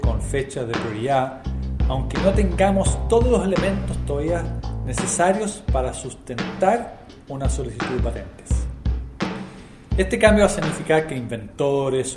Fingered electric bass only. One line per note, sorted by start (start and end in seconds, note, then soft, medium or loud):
0.04 0.36 G1 loud
1.46 1.77 C2 loud
1.80 2.12 A1 medium
2.16 2.47 A#1 medium
2.52 2.83 A#1 medium
2.86 3.18 C2 medium
3.57 4.20 B1 loud
4.28 4.59 A#1 loud
4.63 4.94 A1 medium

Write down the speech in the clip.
con fecha de prioridad aunque no tengamos todos los elementos todavía necesarios para sustentar una solicitud de patentes. Este cambio va a significar que inventores,